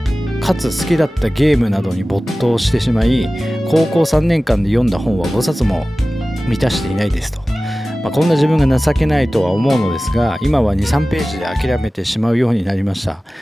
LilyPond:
<<
  \new Staff \with { instrumentName = "Electric slide guitar" } { \time 4/4 \key a \dorian \tempo 4 = 81 gis'16 g'16 a'2 r4 a'8 | c''16 f''16 cis''4 r2 a'8 | c''16 f''16 a'4 r8 fis''8 e''8 a''8 b''8~ | b''8 b''8 c'''4 r8 c''8 f''16 a''16 fis''8 | }
  \new Staff \with { instrumentName = "Clean electric guitar" } { \time 4/4 \key a \dorian r4 <e b cis' g'>8 r4. <e b cis' g'>8 r8 | r4 <e b cis' g'>8 r4. <e b cis' g'>8 r8 | r4 <e b cis' g'>8 r4. <e b cis' g'>8 r8 | r4 <e a c' fis'>8 r4. <e a c' fis'>8 r8 | }
  \new Staff \with { instrumentName = "Tonewheel organ" } { \time 4/4 \key a \dorian <g b cis' e'>4~ <g b cis' e'>16 r4 r16 <g b cis' e'>4 r8 | <g b cis' fis'>4~ <g b cis' fis'>16 r4 r16 <g b cis' e'>4 r8 | <g b cis' e'>4~ <g b cis' e'>16 r4 r16 <g b cis' e'>4 r8 | <fis a c' e'>4~ <fis a c' e'>16 r4 r16 <fis a c' d'>4 r8 | }
  \new Staff \with { instrumentName = "Fingered electric bass" } { \clef bass \time 4/4 \key a \dorian a,,4. g,,8 a,4. a,,8 | a,,8 a,4 a,,16 r16 a,,4. a,,8 | a,,4. g,,8 a,4. cis,8 | d,8 d4 d,16 r16 d,4. d,8 | }
  \new DrumStaff \with { instrumentName = "Drums" } \drummode { \time 4/4 <hh bd>8 hh8 <hh sn tamb>8 <hh bd>8 <hh bd>8 hh8 <hh sn tamb>8 <hh bd>8 | <hh bd>8 hh8 <hh sn tamb>8 <hh bd>8 <hh bd>8 hh8 <hh sn tamb>8 <hh bd>8 | <hh bd>8 hh8 <hh sn tamb>8 <hh bd>8 <hh bd>8 hh8 <hh sn tamb>8 <hh bd>8 | <hh bd>8 hh8 <hh sn tamb>8 <hh bd>8 <hh bd>8 hh8 <hh sn tamb>8 <hh bd>8 | }
>>